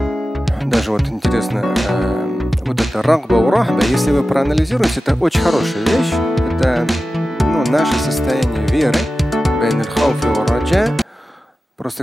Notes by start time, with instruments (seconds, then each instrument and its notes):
Already playing: synth keys G#3 C#4 E4 G#4
0.35 fm bass C#2
0.48 kick
0.60 fm bass C#3
0.73 fm bass C#2, snare
0.99 fm bass C#3, kick
1.25 fm bass B1, synth keys F#3 B3 D4 F#4, kick
1.50 fm bass B2
1.63 synth keys F#3 B3 D4 F#4
1.76 fm bass B1, snare
1.89 fm bass B2, synth keys F#3 B3 D4 F#4
2.02 fm bass B1
2.40 fm bass B1
2.53 kick
2.66 fm bass B2
2.78 fm bass B1, snare
3.04 fm bass B2
3.30 fm bass B1, synth keys F#3 B3 D4 F#4
3.55 fm bass B2
3.68 synth keys F#3 B3 D4 F#4
3.81 fm bass B1, snare
3.94 fm bass B2, synth keys F#3 B3 D4 G#4
4.07 fm bass B1
4.45 fm bass B1
4.58 kick
4.71 fm bass B2
4.84 fm bass B1, snare
5.09 fm bass B2, kick
5.35 fm bass E2, pipe organ E3 E4 A4 B4, synth keys A3 B3 E4 A4, kick, crash
5.61 fm bass E3
5.86 fm bass E2, synth keys A3 B3 E4 A4, snare
5.99 fm bass E3
6.12 fm bass E2, synth keys A3 B3 E4 A4
6.37 kick
6.50 fm bass E2
6.63 kick
6.76 fm bass E3
6.89 fm bass E2, snare
7.14 fm bass E3
7.40 fm bass D2, pipe organ D3 D4 F#4, synth keys A3 D4 F#4 A4, kick, closed hi-hat
7.66 fm bass D3, closed hi-hat
7.78 synth keys A3 D4 F#4 A4, closed hi-hat
7.91 fm bass D2, snare, closed hi-hat
8.04 fm bass D3
8.17 fm bass D2, closed hi-hat
8.30 closed hi-hat
8.43 kick, closed hi-hat
8.55 fm bass D2
8.68 kick, closed hi-hat
8.81 fm bass D3, closed hi-hat
8.94 fm bass D2, snare, closed hi-hat
9.19 fm bass D3, kick, closed hi-hat
9.32 synth keys A3 D4 F#4 A4, closed hi-hat
9.45 fm bass D2, pipe organ B3 C#5, synth keys B3 D4 F#4 A4, kick, closed hi-hat
9.71 fm bass D3, closed hi-hat
9.84 closed hi-hat
9.96 fm bass D2, synth keys B3 D4 F#4 A4, snare, closed hi-hat
10.09 fm bass D3
10.22 fm bass D2, synth keys B3 D4 F#4 A4, closed hi-hat
10.35 closed hi-hat
10.48 kick, closed hi-hat
10.61 fm bass D2
10.73 kick, closed hi-hat
10.86 fm bass D3, closed hi-hat
10.99 closed hi-hat